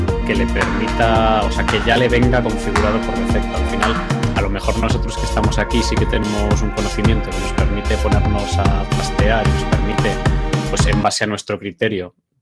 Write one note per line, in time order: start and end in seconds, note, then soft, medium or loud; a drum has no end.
0.08 0.18 A#1 loud
0.08 0.45 A#2 medium
0.08 0.45 F3 medium
0.08 0.45 A#3 medium
0.08 0.45 D#4 medium
0.08 0.45 F4 medium
0.08 2.20 F4 medium
0.08 0.17 A#4 loud
0.08 4.33 A#4 medium
0.08 2.20 D#5 medium
0.08 2.20 A#5 medium
0.08 kick loud
0.08 closed hi-hat medium
0.22 0.30 A#3 medium
0.35 0.44 A#1 medium
0.35 0.44 A#3 medium
0.35 closed hi-hat medium
0.48 0.58 A#1 medium
0.48 0.85 A#2 medium
0.48 0.85 F3 medium
0.48 0.85 A#3 medium
0.48 0.85 D#4 medium
0.48 0.85 F4 medium
0.48 closed hi-hat medium
0.62 0.71 A#1 loud
0.62 0.71 A#3 medium
0.62 kick loud
0.62 clap loud
0.62 closed hi-hat medium
0.75 0.84 A#3 medium
0.88 0.98 G#1 medium
0.88 1.25 A#2 loud
0.88 1.25 F3 medium
0.88 1.25 A#3 medium
0.88 1.25 D#4 medium
0.88 1.25 F4 loud
0.88 clap soft
0.88 closed hi-hat medium
1.02 1.11 A#1 medium
1.02 1.11 A#3 medium
1.02 closed hi-hat medium
1.15 1.25 A#1 loud
1.15 1.24 A#3 medium
1.15 kick loud
1.15 closed hi-hat medium
1.29 1.51 A#2 medium
1.29 1.51 F3 medium
1.29 1.51 A#3 medium
1.29 1.38 A#3 medium
1.29 1.51 D#4 medium
1.29 1.51 F4 medium
1.42 1.51 A#1 medium
1.42 1.51 A#4 medium
1.42 closed hi-hat medium
1.55 1.65 A#1 medium
1.55 1.79 A#2 medium
1.55 1.79 F3 medium
1.55 1.79 A#3 medium
1.55 1.64 A#3 medium
1.55 1.79 D#4 medium
1.55 1.79 F4 medium
1.55 closed hi-hat medium
1.69 1.78 A#1 loud
1.69 1.78 A#3 medium
1.69 kick loud
1.69 clap loud
1.69 closed hi-hat medium
1.82 1.92 A#1 medium
1.82 2.19 A#2 loud
1.82 2.19 F3 medium
1.82 2.19 A#3 medium
1.82 2.19 D#4 medium
1.82 2.19 G4 loud
1.96 2.05 A#3 medium
1.96 closed hi-hat medium
2.09 2.18 A#1 medium
2.09 2.18 A#3 medium
2.09 closed hi-hat medium
2.22 2.32 D#1 loud
2.22 2.59 G3 medium
2.22 2.59 A#3 medium
2.22 2.59 D#4 medium
2.22 4.35 F4 medium
2.22 2.59 F4 medium
2.22 2.31 G4 loud
2.22 4.35 D#5 medium
2.22 4.35 G5 medium
2.22 kick loud
2.22 closed hi-hat medium
2.36 2.45 A#3 medium
2.49 2.59 D#1 medium
2.49 2.58 A#3 medium
2.49 closed hi-hat medium
2.62 2.72 D#1 medium
2.62 3.00 G3 medium
2.62 3.00 A#3 medium
2.62 3.00 D#4 medium
2.62 3.00 F4 medium
2.62 closed hi-hat medium
2.76 2.85 D#2 loud
2.76 2.85 A#3 medium
2.76 kick loud
2.76 clap loud
2.76 closed hi-hat medium
2.89 2.98 A#3 medium
3.03 3.12 D#1 medium
3.03 3.40 G3 loud
3.03 3.40 A#3 medium
3.03 3.40 D#4 medium
3.03 3.40 F4 loud
3.03 closed hi-hat medium
3.16 3.26 D#1 medium
3.16 3.25 A#3 medium
3.16 closed hi-hat medium
3.29 3.39 D#1 loud
3.29 3.38 A#3 medium
3.29 kick loud
3.29 closed hi-hat medium
3.42 3.54 G3 medium
3.42 3.52 A#3 medium
3.42 3.54 A#3 medium
3.42 3.54 D#4 medium
3.42 3.54 F4 medium
3.42 closed hi-hat medium
3.56 3.66 C#2 loud
3.56 3.73 G3 loud
3.56 3.73 A#3 medium
3.56 3.65 C#4 medium
3.56 3.73 D#4 medium
3.56 3.73 F4 loud
3.56 closed hi-hat medium
3.69 3.79 D#1 medium
3.69 3.78 A#3 medium
3.69 closed hi-hat medium
3.83 3.93 A#1 loud
3.83 3.92 A#3 medium
3.83 clap loud
3.83 closed hi-hat medium
3.96 4.06 D#1 medium
3.96 4.33 G3 medium
3.96 4.33 A#3 medium
3.96 4.33 D#4 medium
3.96 4.33 F4 loud
3.96 closed hi-hat medium
3.96 high tom soft
4.10 4.19 A#3 medium
4.10 closed hi-hat medium
4.10 mid tom medium
4.23 4.33 D#1 medium
4.23 4.32 A#3 medium
4.23 closed hi-hat medium
4.23 mid tom medium
4.36 4.46 A#1 loud
4.36 4.74 A#2 medium
4.36 4.74 F3 medium
4.36 4.74 A#3 medium
4.36 4.74 C#4 medium
4.36 8.61 F4 medium
4.36 4.74 F4 medium
4.36 6.49 A#4 medium
4.36 6.49 C#5 medium
4.36 6.49 A#5 medium
4.36 kick loud
4.36 closed hi-hat medium
4.36 mid tom soft
4.63 4.73 A#1 medium
4.63 open hi-hat loud
4.77 4.86 A#1 medium
4.77 5.14 A#2 medium
4.77 5.14 F3 medium
4.77 5.14 A#3 medium
4.77 5.14 C#4 medium
4.77 5.14 F4 medium
4.77 closed hi-hat medium
4.90 5.00 A#1 loud
4.90 kick loud
4.90 closed hi-hat medium
4.90 mid tom soft
5.17 5.26 G#1 medium
5.17 5.54 A#2 loud
5.17 5.54 F3 medium
5.17 5.54 A#3 medium
5.17 5.54 C#4 medium
5.17 5.54 F4 loud
5.17 open hi-hat loud
5.30 5.40 A#1 medium
5.30 closed hi-hat medium
5.44 5.53 A#1 loud
5.44 kick loud
5.44 closed hi-hat medium
5.44 mid tom medium
5.57 5.80 A#2 medium
5.57 5.80 F3 medium
5.57 5.80 A#3 medium
5.57 5.80 C#4 medium
5.57 5.80 F4 medium
5.70 5.80 A#1 medium
5.70 open hi-hat loud
5.84 5.93 A#1 medium
5.84 6.08 A#2 medium
5.84 6.08 F3 medium
5.84 6.08 A#3 medium
5.84 6.08 C#4 medium
5.84 6.08 F4 medium
5.84 closed hi-hat medium
5.97 6.07 A#1 loud
5.97 kick loud
5.97 closed hi-hat medium
5.97 mid tom medium
6.11 6.20 A#1 medium
6.11 6.48 A#2 loud
6.11 6.48 F3 medium
6.11 6.48 A#3 medium
6.11 6.48 C#4 medium
6.11 6.48 G4 loud
6.24 open hi-hat loud
6.38 6.47 A#1 medium
6.38 closed hi-hat medium
6.51 6.60 F1 medium
6.51 6.88 G#3 medium
6.51 8.63 G#3 medium
6.51 6.88 C4 medium
6.51 6.88 F4 medium
6.51 6.88 G4 medium
6.51 8.63 C5 medium
6.51 10.76 G5 medium
6.51 kick loud
6.51 closed hi-hat medium
6.51 mid tom medium
6.77 6.87 F1 loud
6.77 open hi-hat loud
6.91 7.01 F1 medium
6.91 7.28 G#3 medium
6.91 7.28 C4 medium
6.91 7.28 F4 medium
6.91 7.28 G4 medium
6.91 closed hi-hat medium
7.04 7.14 F2 loud
7.04 kick loud
7.04 closed hi-hat medium
7.04 mid tom medium
7.31 7.41 F1 medium
7.31 7.68 G#3 medium
7.31 7.68 C4 medium
7.31 7.68 F4 medium
7.31 7.68 G4 loud
7.31 open hi-hat loud
7.45 7.54 F1 medium
7.45 closed hi-hat medium
7.58 7.68 C2 loud
7.58 kick loud
7.58 closed hi-hat medium
7.58 mid tom medium
7.71 7.94 G#3 medium
7.71 7.94 C4 medium
7.71 7.94 F4 medium
7.71 7.94 G4 medium
7.85 7.94 C2 medium
7.85 open hi-hat loud
7.98 8.08 C2 medium
7.98 8.22 G#3 medium
7.98 8.22 C4 medium
7.98 8.22 F4 medium
7.98 8.22 G4 medium
7.98 closed hi-hat medium
8.12 8.21 F2 loud
8.12 kick loud
8.12 closed hi-hat medium
8.12 mid tom medium
8.25 8.35 F2 medium
8.25 8.62 G#3 loud
8.25 8.62 C4 medium
8.25 8.62 F4 medium
8.25 8.62 G#4 loud
8.25 kick medium
8.38 open hi-hat loud
8.52 8.61 F2 medium
8.52 closed hi-hat medium
8.65 8.75 D#1 loud
8.65 9.02 G3 medium
8.65 9.02 A#3 medium
8.65 11.04 D#4 medium
8.65 9.02 D#4 medium
8.65 10.77 G4 medium
8.65 9.02 G4 medium
8.65 10.77 A#4 medium
8.65 kick loud
8.65 closed hi-hat medium
8.65 mid tom medium
8.92 9.01 D#1 loud
8.92 open hi-hat loud
8.92 mid tom medium
9.05 9.15 D#1 medium
9.05 9.42 G3 medium
9.05 9.42 A#3 medium
9.05 9.42 D#4 medium
9.05 9.42 G4 medium
9.05 closed hi-hat medium
9.18 9.28 D#1 loud
9.18 kick loud
9.18 closed hi-hat medium
9.18 mid tom medium
9.45 9.55 C#2 medium
9.45 9.83 G3 loud
9.45 9.83 A#3 medium
9.45 9.83 D#4 medium
9.45 9.82 G4 loud
9.45 open hi-hat medium
9.45 mid tom medium
9.59 9.68 D#1 medium
9.59 closed hi-hat medium
9.72 9.82 D#1 loud
9.72 kick loud
9.72 closed hi-hat medium
9.72 mid tom medium
9.86 10.09 G3 medium
9.86 10.09 A#3 medium
9.86 10.09 D#4 medium
9.86 10.09 G4 medium
9.98 10.09 D#1 loud
9.98 open hi-hat loud
9.98 mid tom medium
10.12 10.22 D#1 medium
10.12 10.36 G3 medium
10.12 10.36 A#3 medium
10.12 10.36 D#4 medium
10.12 10.36 G4 medium
10.12 closed hi-hat medium
10.26 10.35 D#1 loud
10.26 kick loud
10.26 closed hi-hat medium
10.26 mid tom medium
10.39 10.49 D#1 medium
10.39 10.76 G3 loud
10.39 10.76 A#3 medium
10.39 10.76 D#4 medium
10.39 10.76 A#4 loud
10.53 open hi-hat loud
10.53 mid tom medium
10.66 10.76 D#1 medium
10.66 closed hi-hat medium
10.79 10.89 G#1 loud
10.79 11.04 G#2 medium
10.79 11.04 G#3 medium
10.79 11.04 C4 medium
10.79 11.04 D#4 medium
10.79 11.04 G#4 medium
10.79 11.04 C5 medium
10.79 11.04 G#5 loud
10.79 kick loud
10.79 closed hi-hat medium
10.79 mid tom medium
10.93 mid tom medium